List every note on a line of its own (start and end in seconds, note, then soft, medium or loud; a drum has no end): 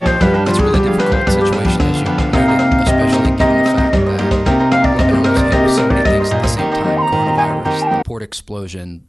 0.00 0.18 A#2 medium
0.00 0.16 F3 medium
0.00 0.16 A#3 medium
0.00 0.16 D4 medium
0.00 0.16 G4 medium
0.05 0.19 G4 soft
0.05 0.23 C5 medium
0.05 0.18 D5 soft
0.05 0.19 D#5 soft
0.05 kick medium
0.05 cross-stick medium
0.05 ride medium
0.20 0.71 G2 medium
0.20 0.36 F3 medium
0.20 0.66 G3 loud
0.20 0.36 B3 medium
0.20 0.33 D4 medium
0.20 0.37 D4 medium
0.20 0.33 G4 medium
0.20 0.33 B4 medium
0.20 0.37 B4 medium
0.20 0.33 F5 medium
0.20 kick medium
0.20 cross-stick medium
0.20 ride medium
0.34 0.43 D4 medium
0.34 0.48 D4 medium
0.34 0.43 G4 medium
0.34 0.43 B4 medium
0.34 0.43 F5 medium
0.46 0.82 F3 medium
0.46 0.82 B3 medium
0.46 0.85 D4 soft
0.46 0.83 D4 medium
0.46 0.61 F4 medium
0.46 0.86 G4 medium
0.46 0.86 B4 medium
0.46 0.85 F5 medium
0.46 cross-stick medium
0.46 ride medium
0.59 0.75 G#4 medium
0.59 kick medium
0.59 ride medium
0.74 1.24 D3 medium
0.74 1.19 G3 loud
0.74 0.90 G4 medium
0.74 kick medium
0.74 cross-stick medium
0.74 ride medium
0.87 1.23 F3 medium
0.87 1.23 B3 medium
0.87 1.23 D4 medium
0.87 0.98 G4 soft
0.87 1.01 G#4 medium
0.87 0.98 B4 medium
0.87 0.99 F5 medium
0.98 1.12 D4 medium
0.98 1.12 G4 medium
0.98 1.11 B4 medium
0.98 1.14 B4 medium
0.98 1.10 F5 medium
0.98 cross-stick medium
0.98 ride medium
1.11 1.26 G4 soft
1.11 1.25 B4 soft
1.11 1.29 C5 medium
1.11 1.25 F5 soft
1.11 kick medium
1.11 ride medium
1.27 1.77 G2 medium
1.27 1.63 F3 medium
1.27 1.72 G3 loud
1.27 1.63 B3 medium
1.27 1.51 D4 medium
1.27 1.63 D4 medium
1.27 1.52 G4 medium
1.27 1.41 B4 medium
1.27 1.52 B4 medium
1.27 1.53 F5 medium
1.27 kick medium
1.27 cross-stick medium
1.27 ride medium
1.41 1.49 G4 medium
1.52 1.64 D4 medium
1.52 1.64 G4 medium
1.52 1.65 B4 medium
1.52 1.65 F5 medium
1.52 cross-stick medium
1.52 ride medium
1.65 2.02 F3 medium
1.65 2.02 B3 medium
1.65 1.75 D4 medium
1.65 2.02 D4 medium
1.65 1.75 G4 medium
1.65 1.76 B4 medium
1.65 1.76 F5 medium
1.65 kick medium
1.65 ride soft
1.80 2.03 D3 medium
1.80 2.31 D3 medium
1.80 kick medium
1.80 cross-stick medium
1.80 ride medium
1.95 2.05 G4 soft
1.95 2.06 B4 soft
1.95 2.06 F5 medium
2.06 2.29 D3 medium
2.06 2.29 F3 medium
2.06 2.29 B3 medium
2.06 2.19 D4 medium
2.06 2.29 D4 medium
2.06 2.19 G4 medium
2.06 2.18 B4 medium
2.06 2.18 F5 medium
2.06 ride soft
2.18 2.32 G4 soft
2.18 2.32 B4 soft
2.18 2.32 F5 medium
2.18 kick medium
2.18 cross-stick medium
2.18 ride soft
2.33 2.84 C3 medium
2.33 2.78 C3 loud
2.33 2.56 A#3 medium
2.33 2.46 D#4 medium
2.33 2.56 D#4 medium
2.33 2.56 G4 medium
2.33 2.46 A#4 medium
2.33 2.46 C5 medium
2.33 2.46 D#5 medium
2.33 2.89 F5 medium
2.33 kick medium
2.33 cross-stick medium
2.33 ride medium
2.48 2.56 D#4 medium
2.48 2.56 A#4 medium
2.48 2.57 C5 medium
2.48 2.57 D#5 medium
2.59 2.84 A#3 medium
2.59 2.84 D#4 medium
2.59 2.99 D#4 medium
2.59 2.85 G4 medium
2.59 2.99 A#4 medium
2.59 2.99 C5 medium
2.59 2.99 D#5 medium
2.59 cross-stick medium
2.59 ride medium
2.71 kick medium
2.71 ride soft
2.86 3.37 G2 medium
2.86 3.32 C3 loud
2.86 3.12 D#5 medium
2.86 kick medium
2.86 cross-stick medium
2.86 ride soft
3.00 3.36 A#3 medium
3.00 3.36 D#4 medium
3.00 3.36 G4 medium
3.00 3.12 A#4 soft
3.00 3.12 C5 soft
3.00 3.13 D#5 medium
3.12 3.25 D#4 medium
3.12 3.25 A#4 medium
3.12 3.26 C5 medium
3.12 3.24 C5 medium
3.12 3.23 D#5 medium
3.12 cross-stick medium
3.12 ride medium
3.25 3.38 A#4 soft
3.25 3.38 C5 medium
3.25 3.38 D#5 medium
3.25 kick medium
3.25 ride medium
3.40 3.90 C3 medium
3.40 3.85 C3 medium
3.40 3.65 A#3 medium
3.40 3.64 D#4 medium
3.40 3.65 D#4 medium
3.40 3.65 G4 medium
3.40 3.64 A#4 medium
3.40 3.65 C5 medium
3.40 4.16 D#5 loud
3.40 3.65 D#5 medium
3.40 kick medium
3.40 cross-stick medium
3.40 ride soft
3.65 3.76 D#4 medium
3.65 3.76 A#4 medium
3.65 3.77 C5 medium
3.65 3.77 D#5 medium
3.65 cross-stick medium
3.65 ride medium
3.77 4.14 A#3 medium
3.77 3.87 D#4 medium
3.77 4.15 D#4 medium
3.77 4.15 G4 medium
3.77 3.88 A#4 medium
3.77 3.88 C5 medium
3.77 3.88 D#5 medium
3.77 kick medium
3.77 ride soft
3.93 4.44 G2 medium
3.93 4.15 G3 medium
3.93 kick medium
3.93 cross-stick medium
3.93 ride soft
4.06 4.18 A#4 soft
4.06 4.18 C5 soft
4.06 4.18 D#5 medium
4.18 4.41 G3 medium
4.18 4.41 A#3 medium
4.18 4.31 D#4 medium
4.18 4.41 D#4 medium
4.18 4.42 G4 medium
4.18 4.31 A#4 medium
4.18 4.30 C5 medium
4.18 4.29 D#5 medium
4.18 ride medium
4.31 4.45 A#4 soft
4.31 4.44 C5 soft
4.31 4.44 D#5 medium
4.31 kick medium
4.31 cross-stick medium
4.31 ride medium
4.45 4.97 C3 medium
4.45 4.91 C3 loud
4.45 4.62 A#3 medium
4.45 4.58 D#4 medium
4.45 4.62 D#4 medium
4.45 4.62 G4 medium
4.45 4.58 A#4 medium
4.45 4.58 C5 medium
4.45 4.59 D#5 medium
4.45 kick medium
4.45 cross-stick medium
4.45 ride medium
4.59 4.68 D#4 medium
4.59 4.69 A#4 medium
4.59 4.69 C5 medium
4.59 4.69 D#5 medium
4.71 5.07 A#3 medium
4.71 5.11 D#4 medium
4.71 5.08 D#4 medium
4.71 5.08 G4 medium
4.71 5.11 A#4 medium
4.71 5.11 C5 medium
4.71 5.11 D#5 medium
4.71 4.86 F5 loud
4.71 cross-stick medium
4.71 ride medium
4.84 5.01 D5 medium
4.84 kick medium
4.84 ride medium
4.98 5.49 G2 medium
4.98 5.44 C3 loud
4.98 5.14 D#5 medium
4.98 kick medium
4.98 cross-stick medium
4.98 ride medium
5.12 5.48 A#3 medium
5.12 5.48 D#4 medium
5.12 5.25 G4 medium
5.12 5.49 G4 medium
5.12 5.23 A#4 soft
5.12 5.24 C5 soft
5.12 5.24 D#5 medium
5.24 5.37 D#4 medium
5.24 5.38 A#4 medium
5.24 5.37 A#4 medium
5.24 5.36 C5 medium
5.24 5.35 D#5 medium
5.24 cross-stick medium
5.24 ride medium
5.37 5.51 A#4 soft
5.37 5.51 C5 soft
5.37 5.54 D5 medium
5.37 5.50 D#5 soft
5.37 kick medium
5.37 ride medium
5.52 6.03 C3 medium
5.52 5.98 C3 medium
5.52 5.77 A#3 medium
5.52 5.77 D#4 medium
5.52 5.78 G4 medium
5.52 5.77 A#4 medium
5.52 5.77 C5 medium
5.52 5.68 D#5 loud
5.52 5.78 D#5 medium
5.52 kick medium
5.52 cross-stick medium
5.52 ride medium
5.66 5.79 G4 medium
5.77 5.89 D#4 medium
5.77 5.92 A#4 medium
5.77 5.89 A#4 medium
5.77 5.89 C5 medium
5.77 5.90 D#5 medium
5.77 cross-stick medium
5.77 ride medium
5.90 6.27 A#3 medium
5.90 6.00 D#4 medium
5.90 6.27 D#4 medium
5.90 6.27 G4 medium
5.90 6.00 A#4 medium
5.90 6.00 C5 medium
5.90 6.05 D5 medium
5.90 6.01 D#5 medium
5.90 kick medium
5.90 ride medium
6.05 6.56 G2 medium
6.05 6.28 G3 medium
6.05 6.22 D#5 medium
6.05 kick medium
6.05 cross-stick medium
6.05 ride medium
6.19 6.30 A#4 soft
6.19 6.30 C5 soft
6.19 6.31 D#5 medium
6.30 6.54 A#2 medium
6.30 6.47 A#3 medium
6.30 6.44 D#4 medium
6.30 6.47 D#4 medium
6.30 6.47 G4 medium
6.30 6.43 A#4 medium
6.30 6.42 C5 medium
6.30 6.41 D#5 medium
6.30 ride medium
6.43 6.57 A#4 soft
6.43 6.57 C5 medium
6.43 6.56 D#5 medium
6.43 kick medium
6.43 cross-stick medium
6.43 ride medium
6.57 7.09 D#3 medium
6.57 7.04 D#3 loud
6.57 6.81 A#3 medium
6.57 6.81 C4 medium
6.57 6.70 D#4 medium
6.57 6.71 G4 medium
6.57 6.82 G4 medium
6.57 6.71 C5 medium
6.57 6.71 D#5 medium
6.71 6.81 D#4 medium
6.71 6.81 G4 medium
6.71 6.81 C5 medium
6.71 6.81 D#5 medium
6.83 7.10 A#3 medium
6.83 7.10 C4 medium
6.83 7.23 D#4 soft
6.83 7.23 G4 soft
6.83 7.10 G4 medium
6.83 7.24 C5 medium
6.83 6.99 D#5 medium
6.83 7.24 D#5 medium
6.97 7.03 C6 medium
7.02 7.37 A#5 loud
7.12 7.62 A#2 medium
7.12 7.57 D#3 medium
7.26 7.61 A#3 medium
7.26 7.61 C4 medium
7.26 7.62 G4 medium
7.26 7.37 G4 soft
7.26 7.37 C5 soft
7.26 7.38 D#5 soft
7.37 7.50 D#4 medium
7.37 7.50 G4 medium
7.37 7.49 C5 medium
7.37 7.48 D#5 medium
7.37 7.43 G#5 medium
7.49 7.64 G4 soft
7.49 7.63 C5 soft
7.49 7.63 D#5 soft
7.64 8.03 D#3 medium
7.64 7.87 A#3 medium
7.64 7.87 C4 medium
7.64 7.89 D#4 medium
7.64 7.90 G4 medium
7.64 7.88 G4 medium
7.64 7.90 C5 medium
7.64 7.90 D#5 medium
7.64 7.83 G5 medium
7.82 7.88 A5 medium
7.87 8.03 A#3 medium
7.87 8.02 D#4 soft
7.87 8.00 G5 medium
7.91 8.03 C4 medium
7.91 8.02 G4 soft
7.91 8.03 G4 medium
7.91 8.03 C5 medium
7.91 8.03 D#5 medium
7.99 8.03 F#5 medium